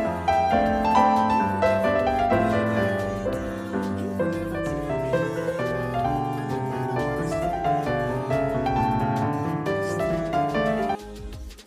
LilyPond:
<<
  \new Staff \with { instrumentName = "Grand piano" } { \time 3/4 \key c \major \tempo 4 = 132 << { r8 <e'' g''>8 <d'' f''>8. a''16 <g'' b''>8. a''16 | r8 <c'' e''>8 d''16 e''16 g''16 f''16 <c'' e''>8 <b' d''>8 | <g' d''>4 <g' c''>4 r4 | c''8. d''8. e''8 c''16 a'16 b'16 c''16 |
d''8. f''16 g''4. r8 | d''8. e''16 f''16 g''16 f''8 d''4 | e''8. g''16 a''4. r8 | d''8. e''8. f''8 d''16 e''16 f''16 g''16 | } \\ { r2. | r2. | r2. | e'2. |
g'2 r4 | a'2. | a'2 r4 | g'2. | } >> }
  \new Staff \with { instrumentName = "Grand piano" } { \clef bass \time 3/4 \key c \major f,4 <a c' d'>4 <a c' d'>4 | g,4 <g b d'>4 <a, f c' f'>4 | g,4 <g c' e'>4 <g, g b d'>4 | e4 d8 c8 e4 |
b,4 d4 c8 b,8 | d8 e8 f8 d8 b,8 c8 | cis8 b,8 a,8 cis8 d8 e8 | g8 f8 e8 d8 a8 g8 | }
>>